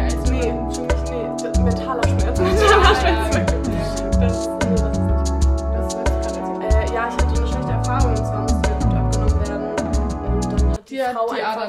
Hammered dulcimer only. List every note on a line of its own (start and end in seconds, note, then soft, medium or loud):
0.00 0.24 E3 medium
0.00 0.41 B3 medium
0.00 0.90 D4 medium
0.25 0.56 E3 medium
0.42 1.22 B3 medium
0.58 1.05 E3 medium
0.90 1.94 D4 medium
1.06 1.54 E3 medium
1.23 5.37 B3 medium
1.55 2.19 E3 medium
1.88 2.83 C#4 medium
2.20 2.50 E3 medium
2.35 3.16 A3 medium
2.51 2.99 E3 medium
2.84 3.80 C#4 medium
3.00 3.47 E3 medium
3.16 4.29 A3 medium
3.48 4.12 E3 medium
3.81 4.77 C#4 medium
4.13 4.45 E3 medium
4.29 5.09 A3 medium
4.46 4.93 E3 medium
4.78 7.41 C#4 medium
4.94 5.41 E3 medium
5.10 6.06 A3 medium
5.42 6.76 E3 medium
5.74 8.99 F#4 medium
6.07 8.00 A3 medium
6.23 6.38 F#3 medium
6.39 6.69 F#3 medium
6.71 7.02 F#3 medium
6.87 7.67 B3 medium
7.03 7.51 F#3 medium
7.35 8.32 D4 medium
7.52 8.63 F#3 medium
7.68 8.80 B3 medium
8.00 10.00 A3 medium
8.32 9.29 D4 medium
8.64 8.96 F#3 medium
8.81 9.61 B3 medium
8.97 9.34 F#3 medium
9.29 10.25 D4 medium
9.45 10.56 E3 medium
9.62 10.73 B3 medium
9.94 10.76 G#3 medium
10.25 10.76 D4 medium
10.57 10.76 E3 medium